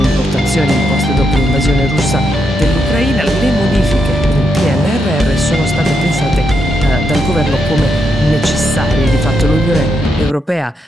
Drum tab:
CC |x---------------|----------------|----------------|----------------|
HH |----o---o---o---|o---o---o---o---|o---o---o---o---|o---o---o-------|
SD |----o-------o---|----o-------o---|----o-------o---|----o-------o---|
T2 |----------------|----------------|----------------|--------------o-|
FT |----------------|----------------|----------------|---------------o|
BD |o------oo-o-----|o------oo-o-----|o------oo-o-----|o------oo-o-----|